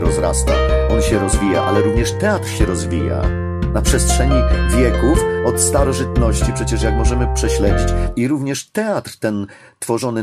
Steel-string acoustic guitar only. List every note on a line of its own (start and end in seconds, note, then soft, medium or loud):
0.05 0.68 C3 medium
0.05 0.46 A#4 medium
0.46 1.09 E4 medium
0.46 0.68 A#4 loud
0.46 0.67 D#5 loud
0.69 1.32 C3 medium
0.69 0.88 A#4 medium
0.69 0.88 D#5 loud
0.89 1.10 A#4 loud
0.89 1.10 D#5 loud
1.11 1.73 E4 soft
1.11 1.32 G4 medium
1.11 1.33 C5 loud
1.33 1.96 C3 medium
1.33 1.53 G4 medium
1.33 1.54 C5 medium
1.54 1.75 G4 loud
1.54 1.75 C5 loud
1.74 2.36 E4 soft
1.74 2.59 A#4 loud
1.97 2.60 C3 medium
2.37 2.57 E4 soft
2.61 3.21 F3 medium
2.61 2.98 A4 medium
2.99 4.89 A4 soft
3.23 3.84 F3 medium
3.86 4.49 F3 medium
4.09 4.30 F5 loud
4.27 4.53 C5 medium
4.27 4.51 D#5 medium
4.50 5.12 F3 medium
4.50 4.73 C5 loud
4.73 4.93 D#5 medium
4.90 5.11 A4 soft
4.90 5.14 C5 loud
5.13 5.75 F3 medium
5.13 6.42 A4 loud
5.54 6.14 F4 soft
5.76 6.40 F3 medium
6.15 6.38 F4 soft
6.41 7.04 C3 medium
6.41 7.66 E5 medium
6.81 7.66 G4 medium
7.06 7.69 C3 medium
7.45 7.66 A#4 medium
7.70 8.04 F3 medium
7.70 8.04 F4 medium
7.70 8.05 A4 medium
7.70 8.05 D#5 medium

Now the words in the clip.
rozrasta, on się rozwija, ale również teatr się rozwija na przestrzeni wieków, od starożytności, przecież jak możemy prześledzić, i również teatr ten tworzony